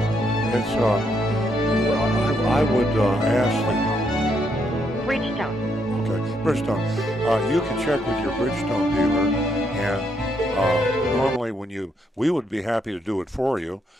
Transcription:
Already playing: A1 A2
0.00 E3 A3 E4 C#5
0.10 G#5
0.20 A1 A2 A3 C#4 A4 A5
0.42 E3 A3 E4 C#5 G#5
0.53 F#5
0.63 A1 A2 A3 C#4 G4 A4 E5
0.86 G3 A3 E4 G4
0.97 F#5
1.06 A1 A2 A3 C#4 G4 A4 E5
1.29 G3 A3 E4 G4 C#5
1.40 C#5
1.50 A1 A2 A3 D4 A4 D5
1.73 F#3 A3 F#4 D5
1.94 A1 A2 A3 D4 A4
2.15 F#3 A3 F#4 D5
2.36 A1 A2 E3 B3 D4 B4
2.57 G#3 D4 E4 G#4
2.78 A1 A2 E3 B3 D4 B4
2.99 G#3 D4 E4 G#4
3.20 A1 A2 E3 C#4 A4 E5
3.42 A3 E4 C#5 F#5
3.53 G#5
3.63 A1 A2 E3 C#4 A4 A5
3.85 A3 E4 C#5
3.96 G#5
4.06 D2 F#3 D4 A4 F#5
4.29 A3 F#4 D5 E5
4.41 D5
4.50 E1 E2 G#3 B3 G#4 C#5
4.72 E3 G#3 E4 B4
4.85 B4
4.95 A1 A2 A3 C#4 A4 D5
5.17 E3 C#4 E4 C#5
5.40 A1 A2 A3 C#4 A4 C#5
5.62 E3 C#4 E4 C#5
5.84 A1 A2 A3 C#4 A4
6.06 E3 C#4 E4 C#5
6.30 A1 A2 A3 C#4 A4
6.52 E3 C#4 E4 C#5
6.74 A1 C5 E5 A5
6.96 G4 C5 E5 A5
7.07 A4
7.18 A1 A4 C5 E5 A5
7.39 G4 C5 E5 A5
7.50 F4
7.60 A1 A3 E4 C#5 G5 A5
7.82 C#5 G5 A5
7.94 F4
8.04 A1 G3 E4 C#5 G5 A5
8.25 C#4 C#5 G5 A5
8.37 C#4
8.47 A1 F3 D4 D5 F5 A5
8.68 D5 F5 A5
8.89 A1 A3 D5 F5 A5
9.09 D5 F5 A5
9.31 A1 B3 B4 E5 G#5
9.53 B4 E5 G#5
9.73 A1 B4 E5 G#5
9.95 B4 E5 G#5
10.17 A1 C4 C5 E5 A5
10.38 A4 C5 E5 A5
10.48 B4
10.59 A1 C5 E5 A5
10.79 B4 C5 E5 A5
10.92 A4
11.01 D2 B3 G4 D5 F5 A5
11.23 D5 F5 A5

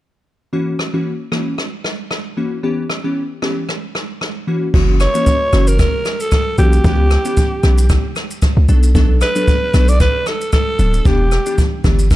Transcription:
0.53 E3 A#3 C#4 F#4
0.79 cross-stick
0.93 E3 A#3 C#4 F#4
1.32 E3 A#3 C#4 F#4, cross-stick
1.58 cross-stick
1.84 cross-stick
2.11 cross-stick
2.37 E3 A#3 C#4 F#4
2.63 E3 B3 C#4 G4
2.90 cross-stick
3.04 E3 B3 C#4 G4
3.42 E3 B3 C#4 G4, cross-stick
3.69 cross-stick
3.95 cross-stick
4.21 cross-stick
4.47 E3 A#3 C#4 F#4
4.74 F#1 E3 A#3 C#4 F#4, kick, crash
5.00 C#5, cross-stick, shaker
5.15 E3 A#3 C#4 F#4, shaker
5.27 kick, shaker
5.53 F#1 E3 A#3 C#4 F#4, cross-stick, shaker
5.67 A#4, shaker
5.79 A#4, kick, cross-stick, shaker
6.05 cross-stick, shaker
6.20 A4, shaker
6.31 kick, cross-stick, shaker
6.58 B1 E3 A#3 C#4 F#4 G4, shaker
6.73 shaker
6.84 C#2 E3 B3 C#4 G4, kick, shaker
7.11 cross-stick, shaker
7.25 E3 B3 C#4 G4, shaker
7.37 kick, shaker
7.63 B1 E3 B3 C#4 G4, cross-stick, shaker
7.78 shaker
7.90 kick, cross-stick, shaker
8.16 cross-stick, shaker
8.31 shaker
8.42 kick, cross-stick, shaker
8.57 C#2
8.68 B1 F#3 B3 D4 A4, shaker
8.83 shaker
8.95 F#3 B3 D4 A4, kick, shaker
9.21 B4, cross-stick, shaker
9.35 F#3 B3 D4 A4, shaker
9.48 kick, shaker
9.73 B1 F#3 B3 D4 A4, cross-stick, shaker
9.88 D5, shaker
10.00 B4, kick, cross-stick, shaker
10.26 A4, cross-stick, shaker
10.41 shaker
10.52 A4, kick, cross-stick, shaker
10.79 D1 F#3 B3 D4 A4, shaker
10.94 shaker
11.05 E1 E3 B3 D4 G4, kick, shaker
11.32 cross-stick, shaker
11.46 E3 B3 D4 G4, shaker
11.58 kick, shaker
11.84 G1 E3 B3 D4 G4, kick, cross-stick, shaker
11.99 shaker
12.11 kick, cross-stick, shaker

